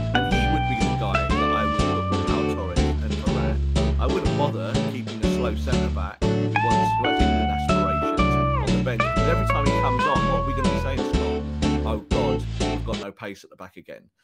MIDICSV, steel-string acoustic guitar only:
0, 0, Header, 1, 2, 480
1, 0, Start_track
1, 0, Tempo, 491803
1, 1270, Time_signature, 4, 2, 24, 8
1, 12721, End_track
2, 0, Start_track
2, 0, Title_t, "Steel-string acoustic guitar"
2, 0, Program_c, 0, 25
2, 301, Note_on_c, 0, 50, 52
2, 304, Note_on_c, 0, 59, 57
2, 305, Note_on_c, 0, 55, 57
2, 310, Note_on_c, 0, 62, 62
2, 312, Note_on_c, 0, 67, 63
2, 525, Note_off_c, 0, 50, 0
2, 526, Note_off_c, 0, 55, 0
2, 526, Note_off_c, 0, 59, 0
2, 529, Note_off_c, 0, 62, 0
2, 530, Note_off_c, 0, 67, 0
2, 785, Note_on_c, 0, 50, 71
2, 790, Note_on_c, 0, 59, 78
2, 791, Note_on_c, 0, 55, 73
2, 793, Note_on_c, 0, 67, 81
2, 797, Note_on_c, 0, 62, 79
2, 903, Note_off_c, 0, 50, 0
2, 906, Note_off_c, 0, 55, 0
2, 906, Note_off_c, 0, 59, 0
2, 908, Note_off_c, 0, 67, 0
2, 909, Note_off_c, 0, 62, 0
2, 1265, Note_on_c, 0, 50, 56
2, 1265, Note_on_c, 0, 60, 57
2, 1266, Note_on_c, 0, 57, 58
2, 1267, Note_on_c, 0, 66, 63
2, 1273, Note_on_c, 0, 69, 64
2, 1487, Note_off_c, 0, 50, 0
2, 1487, Note_off_c, 0, 60, 0
2, 1488, Note_off_c, 0, 57, 0
2, 1488, Note_off_c, 0, 66, 0
2, 1491, Note_off_c, 0, 69, 0
2, 1746, Note_on_c, 0, 50, 66
2, 1747, Note_on_c, 0, 57, 73
2, 1751, Note_on_c, 0, 60, 83
2, 1754, Note_on_c, 0, 66, 71
2, 1754, Note_on_c, 0, 69, 81
2, 1864, Note_off_c, 0, 50, 0
2, 1865, Note_off_c, 0, 57, 0
2, 1867, Note_off_c, 0, 60, 0
2, 1868, Note_off_c, 0, 66, 0
2, 1868, Note_off_c, 0, 69, 0
2, 2215, Note_on_c, 0, 50, 55
2, 2219, Note_on_c, 0, 57, 54
2, 2223, Note_on_c, 0, 60, 57
2, 2223, Note_on_c, 0, 66, 63
2, 2224, Note_on_c, 0, 69, 58
2, 2443, Note_off_c, 0, 50, 0
2, 2444, Note_off_c, 0, 57, 0
2, 2447, Note_off_c, 0, 60, 0
2, 2447, Note_off_c, 0, 66, 0
2, 2447, Note_off_c, 0, 69, 0
2, 2695, Note_on_c, 0, 50, 71
2, 2695, Note_on_c, 0, 57, 72
2, 2698, Note_on_c, 0, 60, 75
2, 2700, Note_on_c, 0, 66, 84
2, 2701, Note_on_c, 0, 69, 75
2, 2819, Note_off_c, 0, 50, 0
2, 2819, Note_off_c, 0, 57, 0
2, 2821, Note_off_c, 0, 60, 0
2, 2822, Note_off_c, 0, 66, 0
2, 2822, Note_off_c, 0, 69, 0
2, 3181, Note_on_c, 0, 49, 56
2, 3185, Note_on_c, 0, 52, 56
2, 3188, Note_on_c, 0, 57, 55
2, 3189, Note_on_c, 0, 61, 59
2, 3189, Note_on_c, 0, 67, 63
2, 3406, Note_off_c, 0, 49, 0
2, 3408, Note_off_c, 0, 52, 0
2, 3409, Note_off_c, 0, 57, 0
2, 3410, Note_off_c, 0, 61, 0
2, 3410, Note_off_c, 0, 67, 0
2, 3665, Note_on_c, 0, 49, 73
2, 3668, Note_on_c, 0, 52, 73
2, 3674, Note_on_c, 0, 57, 80
2, 3674, Note_on_c, 0, 61, 70
2, 3675, Note_on_c, 0, 67, 78
2, 3784, Note_off_c, 0, 49, 0
2, 3786, Note_off_c, 0, 52, 0
2, 3789, Note_off_c, 0, 57, 0
2, 3789, Note_off_c, 0, 61, 0
2, 3790, Note_off_c, 0, 67, 0
2, 4145, Note_on_c, 0, 49, 55
2, 4151, Note_on_c, 0, 52, 61
2, 4152, Note_on_c, 0, 57, 58
2, 4155, Note_on_c, 0, 61, 57
2, 4155, Note_on_c, 0, 67, 65
2, 4368, Note_off_c, 0, 49, 0
2, 4371, Note_off_c, 0, 52, 0
2, 4372, Note_off_c, 0, 57, 0
2, 4373, Note_off_c, 0, 61, 0
2, 4373, Note_off_c, 0, 67, 0
2, 4631, Note_on_c, 0, 49, 71
2, 4631, Note_on_c, 0, 52, 71
2, 4633, Note_on_c, 0, 57, 78
2, 4634, Note_on_c, 0, 61, 77
2, 4638, Note_on_c, 0, 67, 71
2, 4747, Note_off_c, 0, 49, 0
2, 4748, Note_off_c, 0, 52, 0
2, 4749, Note_off_c, 0, 57, 0
2, 4749, Note_off_c, 0, 61, 0
2, 4751, Note_off_c, 0, 67, 0
2, 5100, Note_on_c, 0, 50, 58
2, 5104, Note_on_c, 0, 54, 60
2, 5107, Note_on_c, 0, 57, 62
2, 5109, Note_on_c, 0, 66, 68
2, 5110, Note_on_c, 0, 62, 58
2, 5325, Note_off_c, 0, 50, 0
2, 5327, Note_off_c, 0, 54, 0
2, 5329, Note_off_c, 0, 57, 0
2, 5330, Note_off_c, 0, 62, 0
2, 5330, Note_off_c, 0, 66, 0
2, 5583, Note_on_c, 0, 50, 69
2, 5585, Note_on_c, 0, 54, 73
2, 5585, Note_on_c, 0, 57, 77
2, 5588, Note_on_c, 0, 62, 76
2, 5592, Note_on_c, 0, 66, 81
2, 5704, Note_off_c, 0, 50, 0
2, 5704, Note_off_c, 0, 54, 0
2, 5704, Note_off_c, 0, 57, 0
2, 5706, Note_off_c, 0, 62, 0
2, 5708, Note_off_c, 0, 66, 0
2, 6068, Note_on_c, 0, 54, 50
2, 6069, Note_on_c, 0, 50, 55
2, 6071, Note_on_c, 0, 57, 55
2, 6075, Note_on_c, 0, 62, 58
2, 6075, Note_on_c, 0, 66, 65
2, 6289, Note_off_c, 0, 54, 0
2, 6290, Note_off_c, 0, 50, 0
2, 6291, Note_off_c, 0, 57, 0
2, 6292, Note_off_c, 0, 66, 0
2, 6293, Note_off_c, 0, 62, 0
2, 6541, Note_on_c, 0, 50, 73
2, 6544, Note_on_c, 0, 54, 69
2, 6548, Note_on_c, 0, 57, 80
2, 6549, Note_on_c, 0, 62, 73
2, 6549, Note_on_c, 0, 66, 85
2, 6662, Note_off_c, 0, 50, 0
2, 6664, Note_off_c, 0, 54, 0
2, 6666, Note_off_c, 0, 57, 0
2, 6666, Note_off_c, 0, 62, 0
2, 6666, Note_off_c, 0, 66, 0
2, 7019, Note_on_c, 0, 50, 55
2, 7022, Note_on_c, 0, 54, 57
2, 7023, Note_on_c, 0, 57, 56
2, 7026, Note_on_c, 0, 64, 63
2, 7026, Note_on_c, 0, 66, 57
2, 7244, Note_off_c, 0, 50, 0
2, 7246, Note_off_c, 0, 54, 0
2, 7247, Note_off_c, 0, 57, 0
2, 7248, Note_off_c, 0, 64, 0
2, 7248, Note_off_c, 0, 66, 0
2, 7499, Note_on_c, 0, 50, 67
2, 7500, Note_on_c, 0, 54, 76
2, 7503, Note_on_c, 0, 57, 75
2, 7505, Note_on_c, 0, 64, 76
2, 7507, Note_on_c, 0, 66, 80
2, 7621, Note_off_c, 0, 50, 0
2, 7622, Note_off_c, 0, 54, 0
2, 7623, Note_off_c, 0, 57, 0
2, 7624, Note_off_c, 0, 64, 0
2, 7625, Note_off_c, 0, 66, 0
2, 7976, Note_on_c, 0, 50, 56
2, 7978, Note_on_c, 0, 54, 53
2, 7979, Note_on_c, 0, 57, 54
2, 7983, Note_on_c, 0, 64, 62
2, 7983, Note_on_c, 0, 66, 63
2, 8203, Note_off_c, 0, 50, 0
2, 8204, Note_off_c, 0, 54, 0
2, 8204, Note_off_c, 0, 57, 0
2, 8206, Note_off_c, 0, 64, 0
2, 8206, Note_off_c, 0, 66, 0
2, 8462, Note_on_c, 0, 50, 70
2, 8464, Note_on_c, 0, 54, 78
2, 8467, Note_on_c, 0, 57, 79
2, 8467, Note_on_c, 0, 66, 82
2, 8469, Note_on_c, 0, 64, 75
2, 8582, Note_off_c, 0, 50, 0
2, 8583, Note_off_c, 0, 54, 0
2, 8584, Note_off_c, 0, 57, 0
2, 8585, Note_off_c, 0, 64, 0
2, 8585, Note_off_c, 0, 66, 0
2, 8939, Note_on_c, 0, 52, 58
2, 8944, Note_on_c, 0, 55, 65
2, 8945, Note_on_c, 0, 61, 55
2, 8946, Note_on_c, 0, 64, 59
2, 8952, Note_on_c, 0, 69, 66
2, 9164, Note_off_c, 0, 52, 0
2, 9166, Note_off_c, 0, 55, 0
2, 9167, Note_off_c, 0, 61, 0
2, 9167, Note_off_c, 0, 64, 0
2, 9170, Note_off_c, 0, 69, 0
2, 9424, Note_on_c, 0, 52, 66
2, 9428, Note_on_c, 0, 55, 80
2, 9428, Note_on_c, 0, 61, 75
2, 9430, Note_on_c, 0, 64, 82
2, 9431, Note_on_c, 0, 69, 83
2, 9543, Note_off_c, 0, 52, 0
2, 9545, Note_off_c, 0, 55, 0
2, 9545, Note_off_c, 0, 61, 0
2, 9545, Note_off_c, 0, 64, 0
2, 9546, Note_off_c, 0, 69, 0
2, 9906, Note_on_c, 0, 52, 52
2, 9911, Note_on_c, 0, 55, 59
2, 9911, Note_on_c, 0, 64, 62
2, 9913, Note_on_c, 0, 61, 61
2, 9914, Note_on_c, 0, 69, 59
2, 10127, Note_off_c, 0, 52, 0
2, 10129, Note_off_c, 0, 55, 0
2, 10129, Note_off_c, 0, 64, 0
2, 10130, Note_off_c, 0, 61, 0
2, 10131, Note_off_c, 0, 69, 0
2, 10386, Note_on_c, 0, 55, 78
2, 10387, Note_on_c, 0, 52, 67
2, 10391, Note_on_c, 0, 64, 82
2, 10392, Note_on_c, 0, 61, 71
2, 10393, Note_on_c, 0, 69, 75
2, 10503, Note_off_c, 0, 55, 0
2, 10504, Note_off_c, 0, 52, 0
2, 10506, Note_off_c, 0, 61, 0
2, 10506, Note_off_c, 0, 64, 0
2, 10507, Note_off_c, 0, 69, 0
2, 10866, Note_on_c, 0, 50, 56
2, 10870, Note_on_c, 0, 57, 60
2, 10870, Note_on_c, 0, 60, 59
2, 10874, Note_on_c, 0, 66, 69
2, 10874, Note_on_c, 0, 69, 65
2, 11086, Note_off_c, 0, 50, 0
2, 11088, Note_off_c, 0, 57, 0
2, 11088, Note_off_c, 0, 60, 0
2, 11090, Note_off_c, 0, 66, 0
2, 11090, Note_off_c, 0, 69, 0
2, 11345, Note_on_c, 0, 50, 74
2, 11346, Note_on_c, 0, 57, 79
2, 11347, Note_on_c, 0, 60, 75
2, 11349, Note_on_c, 0, 66, 75
2, 11352, Note_on_c, 0, 69, 78
2, 11462, Note_off_c, 0, 50, 0
2, 11462, Note_off_c, 0, 57, 0
2, 11463, Note_off_c, 0, 60, 0
2, 11464, Note_off_c, 0, 66, 0
2, 11466, Note_off_c, 0, 69, 0
2, 11816, Note_on_c, 0, 50, 55
2, 11817, Note_on_c, 0, 57, 59
2, 11821, Note_on_c, 0, 60, 59
2, 11822, Note_on_c, 0, 66, 55
2, 11825, Note_on_c, 0, 69, 61
2, 12040, Note_off_c, 0, 50, 0
2, 12041, Note_off_c, 0, 57, 0
2, 12043, Note_off_c, 0, 60, 0
2, 12043, Note_off_c, 0, 66, 0
2, 12045, Note_off_c, 0, 69, 0
2, 12299, Note_on_c, 0, 50, 71
2, 12302, Note_on_c, 0, 57, 77
2, 12305, Note_on_c, 0, 60, 87
2, 12310, Note_on_c, 0, 66, 86
2, 12311, Note_on_c, 0, 69, 85
2, 12419, Note_off_c, 0, 50, 0
2, 12420, Note_off_c, 0, 57, 0
2, 12422, Note_off_c, 0, 60, 0
2, 12424, Note_off_c, 0, 66, 0
2, 12424, Note_off_c, 0, 69, 0
2, 12721, End_track
0, 0, End_of_file